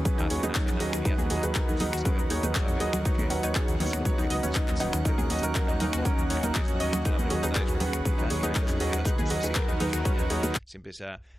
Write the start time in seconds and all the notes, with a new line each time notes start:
Already playing: D#3 C#4 F#4 G#4 B4 F#5 F#6
0.05 F#3 C#4 G#4 B4, kick, closed hi-hat, low conga, cabasa
0.18 D#2 D#4, cabasa
0.30 D#2 F#3 C#4 G#4 C#5, open hi-hat
0.43 D#2 F#3 C#4 D#4 G#4 B4, closed hi-hat, high conga, cabasa
0.55 F#3 C#4 D#4 C#5, kick, clap, closed hi-hat, cabasa
0.68 F2, clap, closed hi-hat, cabasa
0.80 D#2 F#3 C#4 G#4 D#5, open hi-hat
0.93 D#2 F#4, finger snap, closed hi-hat, cabasa
1.05 F#3 D#4 G#4 A#4 B4, kick, closed hi-hat, cabasa
1.18 D#2 G#4, high conga, cabasa
1.30 D#2 F#3 D#4 G#4 D#5, open hi-hat
1.43 D#2 F#3 D#4 G#4 B4, closed hi-hat, cabasa
1.55 F#3 D#4 G#4 A#4 B4, kick, clap, closed hi-hat, cabasa
1.68 D#2 D#4, cabasa
1.80 D#2 F#3 D#4 G#4 B4, open hi-hat, high conga, low conga
1.93 D#2 F#4, finger snap, closed hi-hat, cabasa
2.05 F#3 C#4 D#4 G#4 B4, kick, closed hi-hat, cabasa
2.18 D#2, cabasa
2.30 D#2 F#3 D#4 G#4 C#5, open hi-hat
2.43 D#2 F#3 D#4 G#4 B4, closed hi-hat, high conga, cabasa
2.55 F#3 D#4 G#4 D#5, kick, clap, closed hi-hat, cabasa
2.68 F2, closed hi-hat, cabasa
2.80 D#2 F#3 D#4 G#4 D#5, open hi-hat
2.93 D#2 F#4, finger snap, closed hi-hat, low conga, cabasa
3.05 F#3 B3 C#4 D#4 B4 C#5, kick, closed hi-hat, cabasa
3.18 D#2, high conga, cabasa
3.30 D#2 F#3 C#4 D#4 B4 F#5, open hi-hat
3.43 D#2 F#3 D#4 B4 C#5, closed hi-hat, cabasa
3.55 F#3 D#4 G#4 B4 C#5, kick, clap, closed hi-hat, cabasa
3.68 D#2, closed hi-hat, cabasa
3.80 D#2 D#3 F#3 D#4 B4 C#5, open hi-hat, high conga, low conga
3.93 D#2 F#4, finger snap, closed hi-hat, cabasa
4.05 F#3 D#4 B4 C#5, kick, closed hi-hat, low conga, cabasa
4.18 D#2 D#4, cabasa
4.30 C#2 F#3 D#4 B4 D#5, open hi-hat
4.43 D#2 F#3 C#4 D#4 B4 C#5, closed hi-hat, high conga, cabasa
4.55 F#3 D#4 B4 D#5, kick, clap, closed hi-hat, cabasa
4.68 D#2, clap, closed hi-hat, cabasa
4.80 D#1 F#3 D#4 B4 F#5, open hi-hat
4.93 D#2 D#3, finger snap, closed hi-hat, cabasa
5.05 D#3 F#3 A#3 C#4 D#4 F#4 A#4, kick, closed hi-hat, cabasa
5.18 D#2 G#4, high conga, cabasa
5.30 D#2 F#3 C#4 D#4 D#5, open hi-hat
5.43 D#2 F#3 C#4 D#4 A#4, closed hi-hat, cabasa
5.55 F#3 C#4 D#4 A#4, kick, clap, closed hi-hat, cabasa
5.68 D#2 D#4, cabasa
5.80 D#2 F#3 C#4 D#4 A#4, open hi-hat, high conga, low conga
5.93 D#2 F#4, finger snap, closed hi-hat, cabasa
6.05 F#3 C#4 D#4 A#4, kick, closed hi-hat, cabasa
6.18 D#2, cabasa
6.30 D#2 F#3 C#4 D#4 C#5, open hi-hat
6.43 D#2 F#3 C#4 D#4 A#4, closed hi-hat, high conga, cabasa
6.55 F#3 C#4 D#4 C#5 D#5, kick, clap, closed hi-hat, cabasa
6.68 F2, closed hi-hat, cabasa
6.80 D#2 F#3 C#4 D#4 D#5, open hi-hat
6.93 D#2 F#4, finger snap, closed hi-hat, low conga, cabasa
7.05 D#3 F#3 C#4 D#4 G#4 B4, kick, closed hi-hat, cabasa
7.18 D#2, high conga, cabasa
7.30 D#2 F#3 C#4 G#4 D#5, open hi-hat
7.43 D#2 F#3 C#4 D#4 G#4 B4, closed hi-hat, cabasa
7.55 F#3 C#4 G#4 B4, kick, clap, closed hi-hat, cabasa
7.68 D#2, closed hi-hat, cabasa
7.80 D#2 D#3 F#3 C#4 G#4 B4, open hi-hat, high conga, low conga
7.93 D#2 F#4, finger snap, closed hi-hat, cabasa
8.05 F#3 C#4 G#4 B4, kick, closed hi-hat, low conga, cabasa
8.18 D#2 D#4, cabasa
8.30 D#2 F#3 C#4 G#4 C#5, open hi-hat
8.43 D#2 F#3 C#4 D#4 G#4 B4, closed hi-hat, high conga, cabasa
8.55 F#3 C#4 D#4 G#4 C#5, kick, clap, closed hi-hat, cabasa
8.68 F2, clap, closed hi-hat, cabasa
8.80 D#2 F#3 C#4 G#4 D#5, open hi-hat
8.93 D#2 F#4, finger snap, closed hi-hat, cabasa
9.05 F#3 D#4 F#4 G#4 A#4 B4, kick, closed hi-hat, cabasa
9.18 D#2 G#4, high conga, cabasa
9.30 D#2 F#3 D#4 G#4 D#5, open hi-hat
9.43 D#2 F#3 D#4 G#4 B4, closed hi-hat, cabasa
9.55 F#3 G#4 A#4, kick, clap, closed hi-hat, cabasa
9.68 D#2 D#4, cabasa
9.80 D#2 F#3 D#4 G#4 B4, open hi-hat, high conga, low conga
9.93 D#2 F#4, finger snap, closed hi-hat, cabasa
10.05 F#3 C#4 D#4 G#4 B4, kick, closed hi-hat, cabasa
10.18 D#2, cabasa
10.30 D#2 F#3 D#4 G#4 C#5, open hi-hat
10.43 D#2 F#3 D#4 G#4 B4, closed hi-hat, high conga, cabasa
10.55 F#3 G#4 D#5, kick, clap, closed hi-hat, cabasa